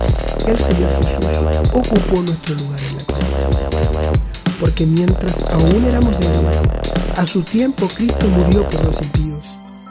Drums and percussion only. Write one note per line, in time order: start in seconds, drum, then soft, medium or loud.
0.03 closed hi-hat soft
0.03 tambourine soft
0.08 kick loud
0.08 closed hi-hat soft
0.08 tambourine soft
0.15 closed hi-hat medium
0.19 closed hi-hat medium
0.28 closed hi-hat medium
0.28 tambourine soft
0.40 tambourine medium
0.59 closed hi-hat medium
0.59 tambourine soft
0.71 snare loud
0.71 tambourine soft
0.90 tambourine soft
1.02 kick medium
1.02 tambourine medium
1.22 closed hi-hat medium
1.22 tambourine soft
1.34 tambourine soft
1.53 closed hi-hat soft
1.53 tambourine soft
1.64 kick loud
1.64 tambourine medium
1.84 closed hi-hat medium
1.84 tambourine soft
1.96 snare loud
1.96 tambourine soft
2.15 closed hi-hat medium
2.15 tambourine soft
2.27 tambourine medium
2.47 closed hi-hat medium
2.47 tambourine soft
2.58 tambourine soft
2.78 closed hi-hat soft
2.78 tambourine soft
2.79 closed hi-hat soft
2.81 closed hi-hat soft
2.83 closed hi-hat soft
2.84 closed hi-hat soft
2.86 closed hi-hat soft
2.88 closed hi-hat soft
2.88 tambourine soft
2.99 tambourine soft
3.09 closed hi-hat medium
3.09 tambourine medium
3.15 tambourine medium
3.21 snare loud
3.21 tambourine soft
3.40 tambourine soft
3.52 kick medium
3.52 tambourine medium
3.72 closed hi-hat medium
3.72 tambourine soft
3.77 closed hi-hat medium
3.83 kick medium
3.83 closed hi-hat soft
3.83 tambourine soft
3.93 closed hi-hat soft
4.03 closed hi-hat soft
4.03 tambourine soft
4.14 kick loud
4.14 tambourine medium
4.34 closed hi-hat medium
4.34 tambourine soft
4.46 snare loud
4.46 tambourine soft
4.65 kick loud
4.65 closed hi-hat soft
4.65 tambourine soft
4.69 tambourine soft
4.71 tambourine soft
4.74 tambourine soft
4.77 tambourine medium
4.82 tambourine soft
4.87 tambourine soft
4.92 tambourine soft
4.97 closed hi-hat medium
4.97 tambourine soft
5.08 kick loud
5.08 tambourine soft
5.28 closed hi-hat medium
5.28 tambourine soft
5.40 tambourine soft
5.46 tambourine soft
5.50 tambourine soft
5.59 closed hi-hat medium
5.59 tambourine medium
5.60 tambourine medium
5.67 snare loud
5.67 tambourine medium
5.71 tambourine soft
5.90 tambourine soft
6.02 kick medium
6.02 tambourine soft
6.13 tambourine soft
6.22 closed hi-hat medium
6.22 tambourine soft
6.22 tambourine medium
6.33 tambourine soft
6.53 closed hi-hat soft
6.53 tambourine soft
6.64 kick medium
6.84 closed hi-hat medium
6.84 tambourine medium
6.96 snare loud
6.96 tambourine soft
7.15 closed hi-hat medium
7.15 tambourine soft
7.27 tambourine medium
7.47 closed hi-hat medium
7.53 tambourine soft
7.58 tambourine soft
7.78 snare soft
7.78 closed hi-hat soft
7.78 tambourine soft
7.84 closed hi-hat soft
7.90 closed hi-hat soft
7.90 tambourine medium
7.99 closed hi-hat soft
8.09 closed hi-hat medium
8.09 tambourine soft
8.21 snare loud
8.21 tambourine soft
8.40 tambourine soft
8.52 kick medium
8.52 tambourine medium
8.71 closed hi-hat medium
8.78 tambourine soft
8.83 kick medium
8.83 tambourine soft
8.93 tambourine soft
9.03 closed hi-hat soft
9.14 kick loud
9.14 tambourine medium